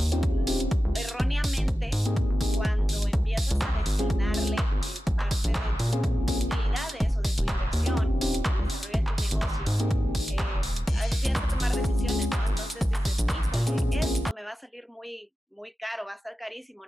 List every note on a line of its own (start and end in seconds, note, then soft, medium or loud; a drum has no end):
0.00 0.38 D#2 loud
0.12 0.44 C4 medium
0.12 0.44 C#4 medium
0.12 0.45 D#4 medium
0.12 0.45 F4 medium
0.12 0.45 G4 loud
0.12 closed hi-hat medium
0.23 kick loud
0.23 closed hi-hat soft
0.36 0.67 D#1 medium
0.47 0.62 C4 medium
0.47 0.62 C#4 medium
0.47 0.62 D#4 medium
0.47 0.62 F4 medium
0.47 0.62 G4 medium
0.47 open hi-hat loud
0.60 closed hi-hat medium
0.71 kick loud
0.71 closed hi-hat soft
0.85 0.93 C#2 medium
0.95 open hi-hat medium
1.09 closed hi-hat medium
1.20 1.30 G#1 medium
1.20 kick loud
1.20 closed hi-hat soft
1.44 kick medium
1.44 open hi-hat loud
1.57 1.88 G#1 medium
1.57 closed hi-hat medium
1.68 kick loud
1.68 closed hi-hat soft
1.92 2.25 G#2 loud
1.92 open hi-hat medium
2.05 2.38 A#3 medium
2.05 2.38 C4 medium
2.05 2.38 D#4 medium
2.05 2.38 G4 medium
2.05 2.38 G#4 loud
2.05 closed hi-hat medium
2.16 kick loud
2.16 closed hi-hat soft
2.30 2.61 G#1 loud
2.40 2.55 A#3 medium
2.40 2.56 C4 medium
2.40 2.56 D#4 medium
2.40 2.56 G4 medium
2.40 2.56 G#4 loud
2.40 kick medium
2.40 open hi-hat loud
2.54 closed hi-hat medium
2.65 kick loud
2.65 closed hi-hat soft
2.78 3.09 G#1 loud
2.89 open hi-hat medium
3.02 closed hi-hat medium
3.13 3.23 C#2 medium
3.13 kick loud
3.13 closed hi-hat soft
3.37 kick medium
3.37 open hi-hat loud
3.51 3.82 C#2 loud
3.51 closed hi-hat medium
3.61 kick loud
3.61 clap loud
3.61 closed hi-hat soft
3.86 4.25 G#1 loud
3.86 open hi-hat medium
3.99 4.31 G#3 medium
3.99 4.32 C4 medium
3.99 4.32 C#4 medium
3.99 4.32 F4 medium
3.99 4.32 G#4 loud
3.99 closed hi-hat medium
4.10 kick loud
4.10 closed hi-hat soft
4.23 4.54 C#2 medium
4.34 4.49 G#3 medium
4.34 4.49 C4 medium
4.34 4.49 C#4 medium
4.34 4.49 F4 medium
4.34 4.49 G#4 medium
4.34 open hi-hat medium
4.47 closed hi-hat medium
4.58 kick loud
4.58 clap loud
4.58 closed hi-hat soft
4.72 4.80 G#1 medium
4.83 open hi-hat medium
4.96 closed hi-hat medium
5.07 5.17 A#1 loud
5.07 kick loud
5.07 closed hi-hat soft
5.20 clap soft
5.31 kick medium
5.31 open hi-hat loud
5.44 5.75 A#1 medium
5.44 closed hi-hat medium
5.55 kick loud
5.55 clap loud
5.55 closed hi-hat medium
5.79 6.18 A#2 loud
5.79 open hi-hat medium
5.92 6.25 A#3 medium
5.92 6.25 C4 medium
5.92 6.25 C#4 medium
5.92 6.25 F4 medium
5.92 6.25 G#4 loud
5.92 closed hi-hat medium
6.04 kick loud
6.04 closed hi-hat medium
6.17 6.48 A#1 medium
6.27 6.43 A#3 medium
6.27 6.43 C4 medium
6.27 6.43 C#4 medium
6.27 6.43 F4 medium
6.27 6.43 G#4 medium
6.27 kick medium
6.27 open hi-hat medium
6.41 closed hi-hat medium
6.52 kick loud
6.52 clap loud
6.52 closed hi-hat soft
6.65 6.74 G#1 medium
6.76 open hi-hat medium
6.89 closed hi-hat medium
7.00 7.10 D#1 loud
7.00 kick loud
7.00 closed hi-hat medium
7.24 kick medium
7.24 open hi-hat medium
7.38 7.69 D#1 medium
7.38 closed hi-hat medium
7.49 kick loud
7.49 clap loud
7.49 closed hi-hat medium
7.73 8.12 D#2 loud
7.73 open hi-hat medium
7.86 8.18 C4 medium
7.86 8.19 C#4 medium
7.86 8.19 D#4 medium
7.86 8.19 F4 medium
7.86 8.19 G4 loud
7.86 closed hi-hat medium
7.97 kick loud
7.97 closed hi-hat medium
8.10 8.41 D#1 medium
8.21 8.36 C4 medium
8.21 8.36 C#4 medium
8.21 8.36 D#4 medium
8.21 8.36 F4 medium
8.21 8.36 G4 medium
8.21 open hi-hat medium
8.34 closed hi-hat medium
8.45 kick loud
8.45 clap loud
8.45 closed hi-hat soft
8.59 8.67 C#2 medium
8.70 open hi-hat medium
8.83 closed hi-hat medium
8.94 9.04 G#1 loud
8.94 kick loud
8.94 closed hi-hat medium
9.07 clap soft
9.18 kick medium
9.18 open hi-hat medium
9.31 9.62 G#1 medium
9.31 closed hi-hat medium
9.42 kick loud
9.42 clap loud
9.42 closed hi-hat medium
9.66 10.05 G#2 loud
9.66 open hi-hat medium
9.79 10.12 A#3 medium
9.79 10.12 C4 medium
9.79 10.12 D#4 medium
9.79 10.12 G4 medium
9.79 10.12 G#4 loud
9.79 closed hi-hat medium
9.91 kick loud
9.91 closed hi-hat medium
10.04 10.54 G#1 medium
10.15 kick medium
10.15 open hi-hat medium
10.28 closed hi-hat medium
10.39 kick loud
10.39 clap loud
10.39 closed hi-hat medium
10.52 10.83 D#1 medium
10.63 open hi-hat medium
10.76 closed hi-hat medium
10.87 10.97 C#2 loud
10.87 kick loud
10.87 closed hi-hat medium
10.87 crash medium
10.87 shaker medium
11.01 shaker soft
11.12 kick medium
11.12 open hi-hat loud
11.25 11.56 C#2 medium
11.25 closed hi-hat medium
11.25 shaker medium
11.36 kick loud
11.36 clap loud
11.36 closed hi-hat medium
11.36 shaker medium
11.50 shaker soft
11.60 11.99 G#1 loud
11.60 open hi-hat medium
11.73 12.06 G#3 medium
11.73 12.06 C4 medium
11.73 12.06 C#4 medium
11.73 12.06 F4 medium
11.73 12.06 G#4 loud
11.73 closed hi-hat medium
11.73 shaker medium
11.84 kick loud
11.84 closed hi-hat medium
11.84 shaker medium
11.97 12.28 C#2 medium
11.97 shaker soft
12.08 12.23 G#3 medium
12.08 12.23 C4 medium
12.08 12.23 C#4 medium
12.08 12.23 F4 medium
12.08 12.24 G#4 loud
12.08 open hi-hat loud
12.22 closed hi-hat medium
12.22 shaker medium
12.32 kick loud
12.32 clap loud
12.32 closed hi-hat medium
12.32 shaker medium
12.46 12.54 G#1 medium
12.46 shaker soft
12.57 open hi-hat medium
12.70 closed hi-hat medium
12.70 shaker medium
12.81 12.91 A#1 loud
12.81 kick loud
12.81 closed hi-hat medium
12.81 shaker soft
12.94 clap soft
12.94 shaker soft
13.05 kick medium
13.05 open hi-hat loud
13.18 13.49 A#1 medium
13.18 closed hi-hat medium
13.18 shaker medium
13.29 kick loud
13.29 clap loud
13.29 closed hi-hat medium
13.29 shaker medium
13.43 shaker soft
13.54 13.92 A#2 loud
13.54 open hi-hat medium
13.66 13.99 A#3 loud
13.66 13.99 C4 medium
13.66 13.99 C#4 medium
13.66 13.99 F4 medium
13.66 14.00 G#4 loud
13.66 closed hi-hat medium
13.66 shaker medium
13.78 kick loud
13.78 closed hi-hat medium
13.78 shaker medium
13.91 14.22 A#1 medium
13.91 shaker soft
14.02 14.17 A#3 medium
14.02 14.17 C4 medium
14.02 14.17 C#4 medium
14.02 14.17 F4 medium
14.02 14.17 G#4 medium
14.02 kick medium
14.02 open hi-hat loud
14.15 closed hi-hat medium
14.15 shaker medium
14.26 kick loud
14.26 clap loud
14.26 closed hi-hat soft
14.26 shaker medium